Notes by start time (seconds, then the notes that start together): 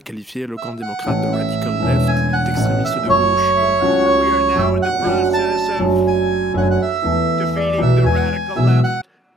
0.57 E5
0.82 F#5
1.04 A1 A2 E3 A3 C#4
1.09 A4
1.33 E5
1.80 E1 E2 E3 A3 C#4
1.84 A4
2.08 G#5
2.33 F#5
2.56 A1 A2 E3 A3 C#4 A4
2.85 D#2 E5
2.94 E2
3.02 F2 F#3
3.06 F#1 F#2 A3 C#4 A4 C#5
3.56 E5
3.80 C#2 C#3 F#3 A3 C#4 F#5
3.84 A4
4.07 C#5
4.55 F#1 F#2 F#3 A3 C#4 A4 E5
4.82 F#5
4.87 D#2
4.93 E2
4.99 F2
5.03 F#1 F#2 F#3 A3 D4 A4
5.34 A5
5.78 F#1 F#2 F#3 A3 D4 A4
6.08 G#5
6.54 F#1 F#2 F#3 A3 D4 A4 F#5
6.62 G#5
6.71 F#5
6.82 E5
7.02 E2 E3 A3 B3 A4
7.56 D5
7.78 B1 B2 E3 A3 B3 A4 E5
8.04 E2 E3 G#3 B3 G#4 G#5
8.55 B1 B2 E3 G#3 B3 G#4 E5
8.84 F#5